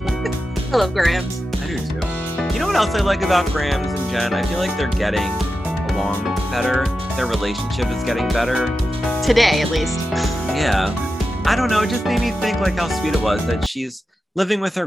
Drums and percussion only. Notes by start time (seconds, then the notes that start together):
0.08 kick, closed hi-hat
0.33 clap, closed hi-hat, floor tom
0.57 kick, snare, clap, closed hi-hat
0.81 closed hi-hat, floor tom
1.05 kick, closed hi-hat
1.18 snare
1.30 closed hi-hat
1.53 kick, snare, clap, closed hi-hat
1.65 floor tom
1.77 closed hi-hat
1.90 floor tom
2.02 kick, crash
2.26 hi-hat pedal, open hi-hat
2.50 kick, snare, clap, hi-hat pedal, open hi-hat
2.75 hi-hat pedal, open hi-hat
2.87 floor tom
2.98 kick, hi-hat pedal, open hi-hat
3.23 floor tom, hi-hat pedal, open hi-hat
3.47 kick, snare, clap, hi-hat pedal, open hi-hat
3.59 floor tom
3.71 kick, hi-hat pedal, open hi-hat
3.84 floor tom
3.96 hi-hat pedal, open hi-hat
4.20 hi-hat pedal, open hi-hat
4.44 kick, snare, clap, hi-hat pedal, open hi-hat
4.68 hi-hat pedal, open hi-hat
4.80 floor tom
4.92 kick, hi-hat pedal, open hi-hat
5.16 floor tom, hi-hat pedal, open hi-hat
5.40 kick, snare, clap, hi-hat pedal, open hi-hat
5.53 floor tom
5.65 hi-hat pedal, open hi-hat
5.77 floor tom
5.89 kick, hi-hat pedal, open hi-hat
6.13 hi-hat pedal, open hi-hat
6.37 kick, snare, clap, hi-hat pedal, open hi-hat
6.62 hi-hat pedal, open hi-hat
6.74 floor tom
6.85 kick, hi-hat pedal, open hi-hat
6.98 snare
7.10 floor tom, hi-hat pedal, open hi-hat
7.34 kick, snare, clap, hi-hat pedal, open hi-hat
7.58 hi-hat pedal, open hi-hat
7.70 floor tom
7.82 kick, hi-hat pedal, open hi-hat
8.07 hi-hat pedal, open hi-hat
8.31 kick, snare, clap, hi-hat pedal, open hi-hat
8.55 hi-hat pedal, open hi-hat
8.67 floor tom
8.79 kick, hi-hat pedal, open hi-hat
8.92 snare
9.03 floor tom, hi-hat pedal, open hi-hat
9.27 kick, snare, clap
9.52 snare
9.63 snare
9.76 kick, crash
10.00 hi-hat pedal, open hi-hat
10.24 kick, snare, clap, hi-hat pedal, open hi-hat
10.48 hi-hat pedal, open hi-hat
10.60 floor tom
10.72 kick, hi-hat pedal, open hi-hat
10.85 snare
10.97 floor tom, hi-hat pedal, open hi-hat
11.20 kick, snare, clap, hi-hat pedal, open hi-hat
11.33 floor tom
11.45 kick, hi-hat pedal, open hi-hat
11.57 floor tom
11.69 hi-hat pedal, open hi-hat
11.93 hi-hat pedal, open hi-hat
12.17 kick, snare, clap, hi-hat pedal, open hi-hat
12.41 hi-hat pedal, open hi-hat
12.54 floor tom
12.65 kick, hi-hat pedal, open hi-hat
12.78 snare
12.90 floor tom, hi-hat pedal, open hi-hat
13.14 kick, snare, clap, hi-hat pedal, open hi-hat
13.26 floor tom
13.38 hi-hat pedal, open hi-hat
13.50 floor tom
13.63 kick, hi-hat pedal, open hi-hat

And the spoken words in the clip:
I love Grams. I do too. You know what else I like about Grams and Jen? I feel like they're getting along better. Their relationship is getting better. Today, at least. Yeah. I don't know. It just made me think like how sweet it was that she's living with her